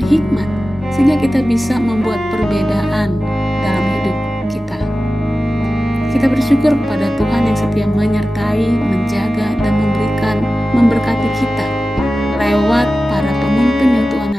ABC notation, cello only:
X:1
M:6/8
L:1/8
Q:3/8=50
K:Abmix
V:1 name="Cello"
A,2 C B,2 F | E E C3 A, | B,4- B, D | C A, A, B,3 |
C2 C4 | D E2 D3 |]